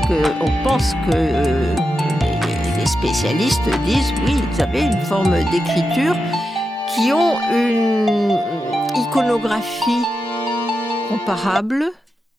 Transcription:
0.00 0.24 A1 loud
0.00 0.47 A2 medium
0.00 0.68 E3 medium
0.00 1.10 A3 medium
0.00 1.10 G4 medium
0.00 1.10 D5 medium
0.00 0.20 A5 medium
0.00 kick loud
0.00 closed hi-hat medium
0.25 1.12 D4 loud
0.25 0.42 G5 loud
0.25 clap loud
0.25 closed hi-hat medium
0.46 0.70 A1 loud
0.46 1.12 A3 medium
0.46 1.08 G5 medium
0.46 kick loud
0.69 0.79 E3 medium
0.69 1.12 G3 medium
0.69 closed hi-hat medium
0.79 1.03 A1 loud
0.79 kick loud
0.90 1.10 E3 medium
0.90 closed hi-hat medium
1.01 1.11 G1 medium
1.12 1.75 D2 loud
1.12 2.84 D3 medium
1.12 1.98 E3 medium
1.12 2.84 D4 medium
1.12 1.29 F5 medium
1.12 4.56 F5 medium
1.12 kick loud
1.12 closed hi-hat medium
1.34 2.42 F3 medium
1.34 1.75 F5 medium
1.45 closed hi-hat medium
1.77 2.19 D3 loud
1.77 1.95 G5 medium
1.77 closed hi-hat medium
1.99 2.86 E3 loud
1.99 2.16 A5 medium
1.99 closed hi-hat soft
2.10 closed hi-hat medium
2.21 2.55 A2 loud
2.21 2.86 D4 medium
2.21 2.82 F5 medium
2.21 kick loud
2.42 2.86 A3 medium
2.42 clap loud
2.42 closed hi-hat medium
2.53 2.71 C#2 loud
2.53 closed hi-hat medium
2.64 2.86 F3 medium
2.64 closed hi-hat medium
2.64 open hi-hat soft
2.70 2.85 A2 loud
2.75 closed hi-hat medium
2.86 3.20 A#1 loud
2.86 4.58 A#2 medium
2.86 3.95 A#2 medium
2.86 4.58 A4 medium
2.86 4.58 D5 medium
2.86 3.03 A#5 loud
2.86 kick loud
2.86 closed hi-hat medium
3.08 4.16 F3 medium
3.08 3.48 A5 medium
3.18 3.29 A#2 loud
3.18 closed hi-hat medium
3.51 3.85 A#1 loud
3.51 3.69 A#5 medium
3.51 kick loud
3.51 closed hi-hat medium
3.73 4.60 D4 medium
3.73 3.90 A5 medium
3.73 clap loud
3.73 closed hi-hat medium
3.84 3.94 D2 loud
3.94 4.26 A#1 loud
3.94 4.60 A#3 medium
3.94 4.56 A5 medium
3.94 kick loud
4.16 4.60 A3 medium
4.16 closed hi-hat medium
4.27 4.50 A#1 loud
4.27 kick loud
4.38 4.60 F3 medium
4.38 closed hi-hat medium
4.49 4.59 A1 loud
4.60 4.94 D2 loud
4.60 6.32 D3 medium
4.60 5.46 E3 medium
4.60 6.32 D4 medium
4.60 6.32 F5 medium
4.60 4.77 F5 loud
4.60 kick loud
4.60 closed hi-hat medium
4.81 5.90 F3 medium
4.81 5.22 F5 medium
4.92 5.03 D3 medium
4.92 closed hi-hat medium
5.25 5.46 D2 loud
5.25 5.42 G5 medium
5.25 closed hi-hat medium
5.47 6.34 E3 medium
5.47 5.64 A5 medium
5.68 6.34 D4 medium
5.68 5.86 E5 medium
5.90 6.34 A3 medium
5.90 6.31 F5 medium
6.12 6.34 F3 medium
6.33 8.06 A3 medium
6.33 8.06 G4 medium
6.33 8.06 D5 medium
6.33 6.51 A5 loud
6.56 6.96 G5 medium
6.98 7.16 A5 medium
7.20 7.38 G5 loud
7.42 8.04 G5 medium
8.07 9.80 D3 medium
8.07 9.80 D4 medium
8.07 11.58 F4 medium
8.07 8.25 F5 loud
8.30 8.70 F5 medium
8.73 8.90 G5 medium
8.94 9.12 A5 medium
9.17 9.78 F5 medium
9.82 11.54 A#3 medium
9.82 11.54 A4 medium
9.82 11.54 D5 loud
9.82 9.99 A#5 loud
10.03 10.44 A5 loud
10.47 10.64 A#5 medium
10.69 10.86 A5 loud
10.90 11.51 A5 medium

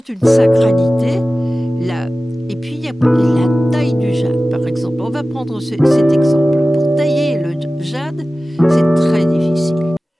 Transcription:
0.22 2.98 B2 medium
0.22 2.98 B3 medium
0.22 2.99 E4 medium
0.22 3.00 A4 medium
0.27 3.00 C#5 medium
3.01 5.77 B2 medium
3.01 5.78 B3 medium
3.01 3.10 D#4 soft
3.05 5.79 A4 medium
3.05 5.80 B4 medium
3.10 5.81 E4 soft
5.79 8.56 D3 medium
5.79 8.56 C4 medium
5.79 8.57 E4 medium
5.83 8.58 G4 medium
5.83 5.90 C5 medium
5.91 8.62 D5 medium
8.59 9.97 E3 medium
8.59 9.97 B3 medium
8.59 9.97 F#4 medium
8.63 9.97 A4 medium
8.63 8.69 C#5 medium
8.71 9.97 D5 medium

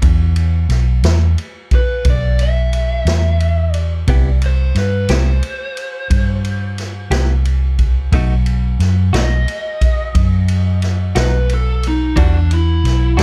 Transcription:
0.02 0.66 E2 loud
0.02 kick loud
0.02 ride medium
0.36 ride medium
0.69 1.00 B1 medium
0.69 snare soft
0.69 ride medium
1.03 1.34 E2 medium
1.03 snare medium
1.03 ride medium
1.38 ride soft
1.71 2.06 B4 medium
1.71 kick medium
1.71 ride medium
2.05 3.02 B1 medium
2.05 kick loud
2.05 ride medium
2.10 2.40 D5 medium
2.39 3.73 E5 medium
2.39 ride medium
2.73 ride medium
3.05 4.03 E2 medium
3.05 snare loud
3.05 ride medium
3.40 ride medium
3.73 4.39 D5 medium
3.73 ride medium
4.07 4.71 C2 loud
4.07 4.28 C3 medium
4.07 4.28 B3 medium
4.07 4.29 E4 medium
4.07 4.29 G4 medium
4.07 kick loud
4.07 ride medium
4.42 ride medium
4.46 4.76 C5 medium
4.75 5.06 G2 medium
4.75 5.10 B4 medium
4.75 snare soft
4.75 ride medium
5.09 5.40 C2 medium
5.09 5.31 C3 medium
5.09 5.30 B3 medium
5.09 5.30 E4 medium
5.09 5.30 G4 medium
5.09 snare loud
5.09 ride medium
5.13 7.09 C5 medium
5.43 ride medium
5.77 ride medium
6.10 7.07 G2 medium
6.10 kick loud
6.10 ride medium
6.45 ride medium
6.78 snare soft
6.78 ride medium
7.10 8.08 C2 medium
7.10 7.33 C3 medium
7.10 7.32 B3 medium
7.10 7.32 E4 medium
7.10 7.31 G4 medium
7.10 snare loud
7.10 ride medium
7.45 ride medium
7.79 kick medium
7.79 ride medium
8.12 8.76 B1 loud
8.12 8.33 B2 medium
8.12 8.33 A3 medium
8.12 8.34 D#4 medium
8.12 8.34 F#4 medium
8.12 kick loud
8.12 ride medium
8.46 ride medium
8.79 9.11 F#2 medium
8.79 snare soft
8.79 ride medium
9.13 9.44 B1 medium
9.13 9.35 B2 medium
9.13 9.35 A3 medium
9.13 9.34 D#4 medium
9.13 9.34 F#4 medium
9.13 snare loud
9.13 ride medium
9.18 11.14 D#5 medium
9.48 ride medium
9.81 kick medium
9.81 ride medium
10.15 11.12 F#2 medium
10.15 kick medium
10.15 ride medium
10.48 ride medium
10.82 snare soft
10.82 ride medium
11.15 12.13 B1 medium
11.15 11.37 B2 medium
11.15 11.37 A3 medium
11.15 11.37 D#4 medium
11.15 11.36 F#4 medium
11.15 11.51 B4 medium
11.15 snare loud
11.15 ride medium
11.49 ride medium
11.54 11.85 A4 medium
11.83 ride medium
11.88 12.19 D#4 medium
12.16 12.81 E2 loud
12.16 12.37 E3 medium
12.16 12.37 G3 medium
12.16 12.38 D4 medium
12.16 12.38 F#4 medium
12.16 kick loud
12.16 ride medium
12.20 12.52 D4 loud
12.51 13.23 E4 medium
12.51 ride medium
12.84 13.15 B1 medium
12.84 snare soft
12.84 ride medium
13.17 13.23 E2 medium
13.17 13.23 E3 medium
13.17 13.23 G3 medium
13.17 13.23 D4 medium
13.17 13.23 F#4 medium
13.17 snare loud
13.17 ride medium

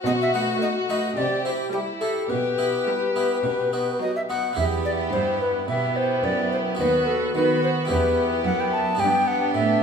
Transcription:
0.00 1.13 F#4 medium
0.06 0.49 B2 soft
0.06 0.50 B2 medium
0.06 0.12 D#5 medium
0.22 0.34 E5 medium
0.34 0.74 A3 soft
0.34 0.74 D#4 soft
0.34 0.74 B4 soft
0.34 0.40 F#5 medium
0.62 1.03 A3 medium
0.62 1.03 D#4 soft
0.62 0.68 D#5 medium
0.89 1.09 A3 soft
0.89 1.09 D#4 soft
0.89 1.10 B4 soft
0.89 1.19 D#5 medium
1.16 1.61 C3 medium
1.16 1.60 C3 soft
1.16 1.71 G4 medium
1.16 1.44 D5 medium
1.44 1.86 E4 soft
1.44 1.86 G4 soft
1.44 1.51 C5 medium
1.73 2.15 G3 soft
1.73 2.29 E4 medium
1.73 2.15 E4 soft
1.73 1.79 G4 medium
2.01 2.22 E4 soft
2.01 2.22 G4 soft
2.01 2.31 A4 medium
2.30 2.75 B2 medium
2.30 2.75 B2 soft
2.30 4.26 G4 medium
2.30 4.00 B4 medium
2.58 2.99 B3 soft
2.58 3.00 E4 soft
2.58 3.00 G4 soft
2.87 3.29 G3 soft
2.87 3.30 E4 soft
3.16 3.36 B3 soft
3.16 3.37 E4 soft
3.16 3.37 G4 soft
3.44 3.88 B2 soft
3.44 3.89 B2 medium
3.73 4.14 B3 soft
3.73 4.14 D#4 soft
3.73 4.14 F#4 soft
4.01 4.43 F#3 soft
4.01 4.43 D#4 soft
4.01 4.14 D#5 medium
4.16 4.22 E5 medium
4.29 4.50 B3 soft
4.29 4.50 D#4 soft
4.29 4.50 F#4 soft
4.29 4.57 F#5 medium
4.53 6.18 B3 soft
4.53 6.74 E4 soft
4.53 6.75 G4 soft
4.57 5.09 E2 medium
4.57 5.09 E2 soft
4.57 5.64 B3 soft
4.57 5.65 E4 soft
4.57 5.64 G4 soft
4.57 4.64 E5 medium
4.85 4.91 D5 medium
5.12 5.64 G2 medium
5.12 5.64 G2 soft
5.12 5.40 C5 medium
5.41 5.68 B4 medium
5.68 6.20 B2 soft
5.68 6.77 B3 soft
5.68 6.77 E4 soft
5.68 6.77 G4 soft
5.68 5.98 E5 medium
5.96 6.26 C5 medium
6.24 6.75 F#2 soft
6.24 6.76 F#2 medium
6.24 6.51 D5 medium
6.52 6.58 C5 medium
6.75 7.84 B3 soft
6.75 7.85 F#4 soft
6.79 7.31 D#2 medium
6.79 7.31 D#2 soft
6.79 7.34 B3 soft
6.79 7.33 F#4 soft
6.79 7.34 F#4 soft
6.79 7.09 B4 medium
7.07 7.35 A4 medium
7.34 7.86 D#3 medium
7.34 7.86 D#3 soft
7.34 7.88 B3 soft
7.34 7.89 F#4 soft
7.34 7.62 B4 medium
7.64 7.70 C5 medium
7.85 8.41 B3 soft
7.85 8.95 E4 soft
7.85 8.96 G4 soft
7.89 8.41 E2 medium
7.89 8.41 E2 soft
7.89 8.98 B3 soft
7.89 9.00 E4 soft
7.89 8.98 G4 soft
7.89 8.44 B4 medium
8.45 8.96 F#2 medium
8.45 8.96 F#2 soft
8.45 8.62 F#5 medium
8.60 8.72 G5 medium
8.72 9.01 A5 medium
8.95 9.51 B3 soft
8.95 9.52 D4 soft
8.95 9.82 G4 soft
8.99 9.51 G2 soft
8.99 9.51 G2 medium
8.99 9.82 B3 medium
8.99 9.82 D4 medium
8.99 9.82 G4 medium
8.99 9.29 G5 medium
9.27 9.54 F#5 medium
9.55 9.82 A2 soft
9.55 9.82 A2 medium
9.55 9.82 E5 medium

